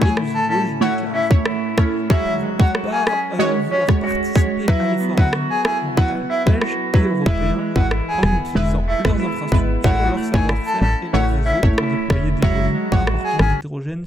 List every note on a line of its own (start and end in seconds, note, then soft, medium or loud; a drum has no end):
0.00 2.10 A2 medium
0.00 0.44 E3 medium
0.00 0.80 A3 medium
0.00 0.21 A3 medium
0.00 0.16 E4 medium
0.00 0.21 E4 medium
0.00 0.21 C#5 medium
0.00 0.13 G#5 medium
0.00 kick medium
0.17 1.45 E4 medium
0.17 cross-stick medium
0.34 0.45 A5 medium
0.49 1.13 C#4 medium
0.49 0.62 A5 medium
0.81 1.02 A3 medium
0.81 2.17 A3 medium
0.81 1.02 E4 medium
0.81 1.02 C#5 loud
0.81 0.94 F#5 medium
1.14 1.78 C#4 medium
1.14 1.26 E5 medium
1.30 1.74 A3 medium
1.30 1.74 E4 medium
1.30 1.74 C#5 medium
1.30 kick medium
1.46 2.10 E4 medium
1.46 cross-stick medium
1.77 2.07 A3 medium
1.77 3.07 C#4 medium
1.77 2.08 E4 medium
1.77 2.08 C#5 medium
1.77 kick medium
1.77 cross-stick medium
2.10 4.68 F#3 medium
2.10 2.55 G#3 medium
2.10 2.55 F#4 medium
2.10 2.74 F#4 medium
2.10 2.55 C#5 loud
2.10 2.34 E5 loud
2.10 kick loud
2.42 3.38 G#3 medium
2.59 2.78 G#3 medium
2.59 2.79 F#4 medium
2.59 2.79 C#5 medium
2.59 2.71 F#5 medium
2.59 kick medium
2.75 4.03 F#4 medium
2.75 cross-stick medium
2.92 3.03 G#5 medium
3.07 3.70 C#4 medium
3.07 3.19 G#5 medium
3.07 cross-stick medium
3.39 3.60 G#3 medium
3.39 4.75 G#3 medium
3.39 3.60 F#4 medium
3.39 3.52 C#5 medium
3.39 3.60 C#5 loud
3.71 4.35 C#4 medium
3.71 3.83 C#5 medium
3.88 4.32 G#3 medium
3.88 4.32 F#4 medium
3.88 4.32 C#5 medium
3.88 kick medium
3.88 cross-stick medium
4.04 4.68 F#4 medium
4.35 4.66 G#3 medium
4.35 4.75 C#4 medium
4.35 4.66 F#4 medium
4.35 4.66 C#5 medium
4.35 kick medium
4.68 5.13 F#3 medium
4.68 7.26 F#3 medium
4.68 5.13 E4 medium
4.68 5.32 F#4 medium
4.68 5.13 B4 loud
4.68 4.92 E5 loud
4.68 kick loud
5.00 5.97 B3 medium
5.17 5.37 F#3 medium
5.17 5.37 E4 medium
5.17 5.37 B4 medium
5.17 5.29 F#5 medium
5.17 kick medium
5.33 6.61 F#4 medium
5.33 cross-stick medium
5.50 5.61 G#5 medium
5.65 6.29 E4 medium
5.65 5.77 G#5 medium
5.65 cross-stick medium
5.97 6.18 F#3 medium
5.97 7.58 B3 medium
5.97 6.18 E4 medium
5.97 6.18 B4 loud
5.97 6.10 F#5 medium
5.97 kick loud
6.30 6.94 E4 medium
6.30 6.42 E5 medium
6.46 6.90 F#3 medium
6.46 6.90 E4 medium
6.46 6.90 B4 medium
6.46 kick medium
6.62 7.26 F#4 medium
6.62 cross-stick medium
6.93 7.24 F#3 medium
6.93 7.24 E4 medium
6.93 7.27 E4 medium
6.93 7.24 B4 medium
6.93 kick medium
7.26 7.52 E1 loud
7.26 10.76 E3 medium
7.26 7.71 G#3 loud
7.26 7.71 E4 medium
7.26 7.90 E4 medium
7.26 7.72 B4 loud
7.26 7.50 E5 loud
7.26 kick loud
7.59 8.54 G#3 medium
7.75 8.01 G#1 medium
7.75 7.95 G#3 medium
7.75 7.95 E4 medium
7.75 7.95 B4 medium
7.75 7.87 F#5 medium
7.75 kick medium
7.91 9.19 E4 medium
7.91 cross-stick medium
8.08 8.19 G#5 medium
8.23 8.37 E1 medium
8.23 8.87 B3 medium
8.23 8.36 G#5 medium
8.23 cross-stick medium
8.55 8.94 E1 loud
8.55 8.76 G#3 loud
8.55 9.91 G#3 medium
8.55 8.76 E4 medium
8.55 8.76 B4 loud
8.55 8.68 E5 medium
8.88 9.04 A3 medium
8.88 9.00 E5 medium
9.04 9.17 G#1 medium
9.04 9.48 G#3 medium
9.04 9.51 B3 medium
9.04 9.49 E4 medium
9.04 9.49 B4 medium
9.04 kick medium
9.04 cross-stick medium
9.20 9.85 E4 medium
9.52 9.78 G#1 medium
9.52 9.82 G#3 medium
9.52 9.91 B3 medium
9.52 9.82 E4 medium
9.52 9.82 B4 medium
9.52 kick medium
9.84 10.10 A1 loud
9.84 10.30 A3 loud
9.84 10.30 E4 medium
9.84 10.48 E4 medium
9.84 10.30 C#5 loud
9.84 10.08 F#5 loud
9.84 kick loud
10.17 11.12 A3 medium
10.34 10.59 G#1 medium
10.34 10.53 A3 medium
10.34 10.53 E4 medium
10.34 10.53 C#5 medium
10.34 10.45 G#5 medium
10.34 kick medium
10.49 11.77 E4 medium
10.49 cross-stick medium
10.66 10.77 A5 medium
10.81 10.95 A1 medium
10.81 11.46 C#4 medium
10.81 10.94 A5 medium
11.13 11.53 A1 medium
11.13 11.34 A3 loud
11.13 12.49 A3 medium
11.13 11.34 E4 medium
11.13 11.34 C#5 loud
11.13 11.26 F#5 medium
11.45 12.10 C#4 medium
11.45 11.58 E5 medium
11.63 11.75 G#1 medium
11.63 12.06 A3 medium
11.63 12.07 E4 medium
11.63 12.07 C#5 medium
11.63 kick medium
11.78 12.43 E4 medium
11.78 cross-stick loud
12.10 12.36 E1 medium
12.10 12.40 A3 medium
12.10 13.39 C#4 medium
12.10 12.40 E4 medium
12.10 12.40 C#5 medium
12.10 kick medium
12.10 cross-stick medium
12.42 12.68 F#1 loud
12.42 13.61 F#3 medium
12.42 12.88 G#3 medium
12.42 12.88 F#4 medium
12.42 13.07 F#4 medium
12.42 12.88 C#5 loud
12.42 12.66 E5 loud
12.42 kick loud
12.75 13.61 G#3 medium
12.91 13.18 A1 medium
12.91 13.11 G#3 medium
12.91 13.11 F#4 medium
12.91 13.11 C#5 medium
12.91 13.03 F#5 medium
12.91 kick medium
13.07 13.61 F#4 medium
13.07 cross-stick medium
13.24 13.35 G#5 medium
13.39 13.53 G#1 medium
13.39 13.61 C#4 medium
13.39 13.52 G#5 medium
13.39 cross-stick medium